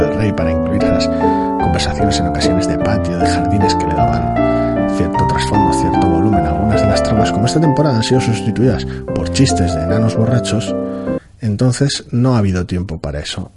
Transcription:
0.00 A3 D4 A4 D5
0.39 E2 C#5
0.80 C#4 A4 E5
1.21 G3 C#4 A4 A5
1.60 D2 G5
1.99 D4 A4 F5
2.42 F3 D4 A4 E5
2.81 F2 D5
3.20 D4 A4 F5
3.61 F3 D4 A4 A5
3.98 A#1 F5
4.36 D4 G4 E5
4.76 G3 D4 G4 D5
5.14 C2 A#5
5.54 C#4 E4 A5
5.94 G3 C#4 E4 G5
6.33 D2 F5
6.72 C4 A4 E5
6.94 D5
7.17 F3 C4 A4 F5
7.64 C3 C4 C5 A5
8.13 G2 G5
8.63 C2
9.08 F2 C5
9.49 C4 A4 F5
9.69 E5
9.89 F3 C4 A4 D5
10.15 C5
10.27 G2 E5
10.67 C4 A#4 D5
11.07 E3 C4 A#4 C5

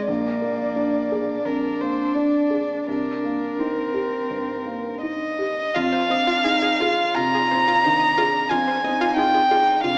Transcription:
Already playing: C3 G#3 D#4 G#4
0.08 A#1 A#3 D5
0.42 A#3
0.76 D4
1.12 G#4
1.45 F2 D4 A#4
1.81 A#3 C5
2.14 D4 D5
2.50 G#4
2.87 C2 D4 A#4
3.24 A#3
3.59 C4 D#4
3.94 G4
4.30 G2
4.65 A#3
5.02 D#4 D#5
5.39 G4
5.75 F2 F4 F5
5.92 C5
6.10 C4 D4 D#5
6.27 F4
6.44 D#4 G#4
6.62 G#4
6.80 F4 G#4
7.14 C3 F4 A#5
7.35 G#4
7.51 C4 C5
7.68 F4
7.84 D#3 D4 C5
8.00 D#5
8.18 F4 G#4
8.49 F2 C4 F4 G#5
8.68 C5
8.84 C4 D#4 D#5
9.01 F4
9.16 D#4 F4 G#4 G5
9.34 G#4
9.48 D#4 F4 G#4
9.83 C3 D4 F4 F5

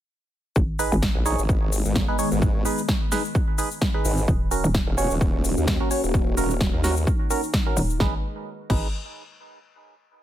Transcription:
0.56 G#1 D#3 G#3 B3, kick, shaker
0.79 D#4 G#4 B4, open hi-hat, shaker
0.92 G#1, shaker
1.02 kick, snare, shaker
1.15 A#1
1.26 D#4 G#4 C#5, open hi-hat, shaker
1.39 G#1, shaker
1.49 kick, shaker
1.72 open hi-hat, shaker
1.85 G#1, shaker
1.96 kick, snare, shaker
2.08 D#4 G#4 B4
2.19 D#4 G#4 C#5, open hi-hat, shaker
2.32 G#1, shaker
2.42 kick, shaker
2.65 D#4 G#4 B4, open hi-hat, shaker
2.78 shaker
2.89 kick, snare, shaker
3.12 D#4 G#4 B4, snare, open hi-hat, shaker
3.25 shaker
3.35 kick, shaker
3.58 D#4 G#4 B4, open hi-hat, shaker
3.71 shaker
3.82 kick, snare, shaker
3.94 D#4 G#4 B4
4.05 G#1, open hi-hat, shaker
4.18 shaker
4.28 D#1 A#3 C#4 F#4, kick, shaker
4.51 C#4 F#4 A#4, open hi-hat, shaker
4.64 D#1, shaker
4.75 kick, snare, shaker
4.87 E1
4.98 C#4 F#4 C#5, open hi-hat, shaker
5.11 D#1, shaker
5.21 kick, shaker
5.44 open hi-hat, shaker
5.57 D#2, shaker
5.68 kick, snare, shaker
5.80 C#4 F#4 A#4
5.91 C#4 F#4 C#5, open hi-hat, shaker
6.04 D#1, shaker
6.14 D#4, kick, shaker
6.37 D#1 C#4 F#4 A#4, open hi-hat, shaker
6.50 shaker
6.61 kick, snare, shaker
6.74 D#2
6.84 C#4 F#4 A#4, snare, open hi-hat, shaker
6.97 shaker
7.07 kick, shaker
7.30 C#4 F#4 A#4, open hi-hat, shaker
7.43 shaker
7.54 kick, snare, shaker
7.66 C#4 F#4 A#4
7.77 D#1, open hi-hat, shaker
7.90 shaker
8.00 G#1 G#3 D#4 G#4 B4 D#5, kick, snare
8.70 G#1 D#4 G#4 B4, kick, crash

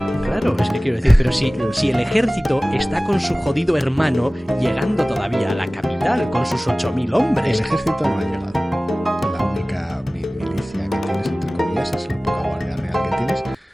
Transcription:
Already playing: G2 G3 G4 E5 G5
0.08 cowbell
0.14 high conga
0.25 A#3 A#4 C5, claves
0.42 F2, cowbell, low bongo
0.48 low conga
0.58 G#3 G#4 G#5, low bongo, low conga
0.70 low conga
0.75 cowbell
0.93 high conga
1.09 cowbell, high conga
1.26 C2 G3 G#3 D#4 B4, high conga, low conga
1.43 C5, cowbell, high conga, low conga
1.60 C#5, high conga
1.77 C2 D#5, cowbell, high conga
1.94 F5, cowbell, high conga
2.11 E5, cowbell, high conga
2.28 F5, high conga
2.45 G5, cowbell, high conga
2.61 G2 G3 A#3 E4 G#5, cowbell
2.74 F#5
2.79 G5, cowbell, high conga
2.96 G#5, high conga
3.12 F2 G5, cowbell, high conga
3.24 F5
3.30 high conga
3.35 F5
3.46 cowbell, high conga
3.64 high conga
3.81 cowbell, high conga
3.97 F2 G3 G#3 D#4, high conga, low conga
4.14 cowbell, high conga
4.32 high conga
4.48 C2 D#4 G#4 C5 D#5, cowbell, high conga
4.65 E4 A#4 C5 E5, cowbell, high conga
4.82 cowbell, high bongo
4.98 G4 C5 E5 G5, high bongo, high conga
5.16 F4 F5, cowbell, high conga
5.32 G2 G3 A#3 E4 A#4 C5 E5, cowbell
5.50 cowbell, low bongo, high conga
5.67 low bongo, high conga
5.83 F2 G4 C5 E5 G5, cowbell, low bongo, high conga
6.01 G#4 D#5 F5 G#5, low bongo, high conga
6.17 G3 G#3 D#4, cowbell, high conga
6.35 C5 F5 G#5 C6, high conga
6.51 A#4 A#5, cowbell, high conga
6.68 F2 G#4 D#5 F5 G#5, high conga, low conga
6.85 cowbell, high conga, low conga
7.02 high conga
7.19 C2 G#4 D#5 F5 G#5, cowbell, high conga
7.36 A#4 E5 G5 A#5, cowbell, high conga
7.53 cowbell, high conga
7.70 C#5 C#6, high conga
7.87 C5 E5 G5 C6, cowbell, high conga
8.04 G2 G3 A#3 E4 A#4 E5 G5 A#5, cowbell
8.21 cowbell, high conga
8.38 high conga
8.54 F2 A#4 E5 G5 A#5, cowbell, high conga
8.72 C5 F5 G#5 C6, high conga
8.88 G3 G#3 D#4, cowbell, high conga
9.05 D#5 G#5 C6 D#6, high conga
9.22 C#5 C#6, cowbell, high conga
9.39 C2 G3 G#3 D#4 C5 F5 G#5 C6, high conga, low conga
9.56 cowbell, high conga, low conga
9.73 high conga
9.89 C2, cowbell, high conga
10.07 cowbell, high conga
10.24 cowbell, high conga
10.40 G3 A#3 E4, high conga
10.58 cowbell, high conga
10.74 G2, cowbell
10.91 G3 A#3 E4 A#4 E5 G5 A#5, cowbell, high bongo, high conga
11.03 high bongo
11.08 G4 C5 E5 G5, high conga
11.14 low bongo
11.25 F2, cowbell, low bongo, high conga
11.43 high conga
11.48 low bongo
11.59 F3 G#3 D#4 A#4 A#5, cowbell, high conga, claves
11.76 G#4 D#5 F5 G#5, high conga
11.93 F4 G#4 C5 F5, cowbell, high conga
12.09 C2, high conga, low conga, claves
12.27 C5 F5 G#5 C6, cowbell, high conga, low conga
12.39 G5
12.44 G#4 D#5 F5 G#5, high conga
12.60 C2, cowbell, high conga, claves
12.77 cowbell, high conga
12.94 C5 E5 G5 C6, cowbell, high conga
13.11 A#4 E5 G5 A#5, high conga
13.28 G4 C5 E5 G5, cowbell, high conga, claves
13.45 C2 G3 A#3 E4, cowbell

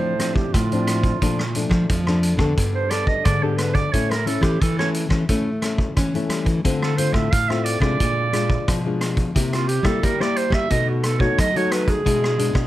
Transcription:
Already playing: A2 F3 C4 D4 C5
0.19 F3 C4 D4, cross-stick, closed hi-hat
0.35 G4, kick
0.53 A2 F4, kick, cross-stick, closed hi-hat
0.72 F3 C4 D4, closed hi-hat
0.87 cross-stick, closed hi-hat
1.03 kick, closed hi-hat
1.22 A#2 F3 A3 D4, kick, closed hi-hat
1.39 cross-stick
1.55 F3 A3 D4, closed hi-hat
1.69 F3, kick, cross-stick
1.89 F2 F3, kick, closed hi-hat
2.07 F3 A3 D4, cross-stick
2.23 closed hi-hat
2.37 D3 B3 D4 A4, kick, cross-stick
2.57 G2 G3, kick, closed hi-hat
2.75 C5
2.90 B3 D4 A4 D5, cross-stick, closed hi-hat
3.07 D#5, kick
3.24 G#2 D3 D5, kick, cross-stick, closed hi-hat
3.42 B3 D4 G4 A4
3.57 B4, cross-stick, closed hi-hat
3.74 D5, kick, closed hi-hat
3.92 A2 A3 C#4 E4 C#5, kick, closed hi-hat
4.11 A#4, cross-stick, closed hi-hat
4.26 A3 C#4 E4 A4, closed hi-hat
4.41 E3 G4, kick, cross-stick, closed hi-hat
4.61 E3 A4, kick, closed hi-hat
4.79 A3 C#4 E4 C#5, cross-stick
4.94 closed hi-hat
5.09 E3 A3 C#4 E4, kick, cross-stick
5.29 A2 A3 C#4 E4, kick, closed hi-hat
5.62 A3 C#4 E4, cross-stick, closed hi-hat
5.78 kick
5.97 E3 C#4, kick, cross-stick, closed hi-hat
6.14 A3 C#4 E4, closed hi-hat
6.29 G3, cross-stick, closed hi-hat
6.45 E3, kick, closed hi-hat
6.65 D3 A3 C4 F4, kick, closed hi-hat
6.83 A4, cross-stick
6.97 A3 C4 F4 C5, closed hi-hat
7.13 A2 E5, kick, cross-stick
7.32 A2 F5, kick, closed hi-hat
7.49 A3 C4 F4 E5, cross-stick
7.64 D5, closed hi-hat
7.80 C3 G#3 D4 F4 D5, kick, cross-stick
8.00 A#2, kick, closed hi-hat
8.33 G#3 D4 F4, cross-stick, closed hi-hat
8.50 kick
8.68 B2 F3, kick, cross-stick, closed hi-hat
8.86 G#3 D4 F4
9.01 cross-stick, closed hi-hat
9.17 kick, closed hi-hat
9.35 C3 A#3 E4 G4, kick, closed hi-hat
9.53 F4, cross-stick, closed hi-hat
9.68 G4, closed hi-hat
9.83 G3 A#3 E4 G4 A4, kick, cross-stick, closed hi-hat
10.03 G3 A#4, kick, closed hi-hat
10.20 A#3 E4 G4 D5, cross-stick
10.36 C5, closed hi-hat
10.50 G3 E5, kick, cross-stick
10.70 B2 A3 D#4 F#4 D#5, kick, closed hi-hat
10.89 F#4
11.04 A4, cross-stick, closed hi-hat
11.20 A3 D#4 F#4 C#5, kick
11.38 F#3 D#5, kick, cross-stick, closed hi-hat
11.56 A3 D#4 F#4 C#5, closed hi-hat
11.72 B4, cross-stick, closed hi-hat
11.88 G#4, kick, closed hi-hat
12.05 B2 G#3 D4 E4, kick, closed hi-hat
12.24 cross-stick
12.38 G#3 D4 E4, closed hi-hat
12.53 B2, kick, cross-stick

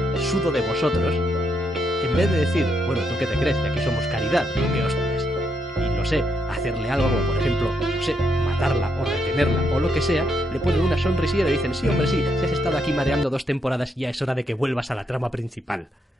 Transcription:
Already playing: C2 C4 F4 A4 E5
0.13 F4 G4 C5 E5
0.54 F4 A4 C5 E5
0.93 E2 F4 C5 E5
1.35 F4 C5 E5
1.75 F4 A4 C5 E5
2.12 F2 D3 F3 C4 E4 F4 C5 E5
2.56 F4 C5 E5
2.70 A#4
2.95 F4 C5 E5
3.33 D2 F4 C5 E5
3.76 F4 C5 D5 E5
4.16 F4 C5 E5
4.55 C2 D3 F3 C4 E4 F4 A4 C5 E5
4.97 F4 C5 E5
5.36 F4 C5 E5
5.76 A1 F4 C5 E5
6.15 F4 C5 E5
6.56 F4 C5 E5
6.97 G1 D3 F3 C4 E4 F4 G4 C5 E5
7.37 F4 C5 E5
7.79 F4 C5 E5
8.17 F1 C4 F4 C5 E5
8.59 F4 C5 E5
8.66 G4
9.00 F4 C5 E5
9.06 A4
9.39 E1 D3 F3 C4 E4 F4 C5 E5
9.82 F4 C5 E5
9.89 G4
10.21 F4 C5 E5
10.29 A4
10.61 F1 F4 C5 E5
10.68 F4
11.03 F4 C5 E5
11.44 F4 C5 E5
11.49 G4
11.83 C2 D3 F3 C4 E4 F4 C5 E5
11.92 A4
12.26 F4 C5 E5
12.67 F4 C5 E5
12.72 C5
13.06 D2 F4 C5 E5
13.14 A4

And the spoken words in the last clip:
sudo de vosotros, en vez de decir, bueno, ¿tú qué te crees? ¿Que aquí somos caridad? ¿O qué hostias? Y no sé, hacerle algo como, por ejemplo, no sé, matarla o retenerla o lo que sea, le ponen una sonrisilla y le dicen, sí, hombre, sí, si has estado aquí mareando dos temporadas, ya es hora de que vuelvas a la trama principal.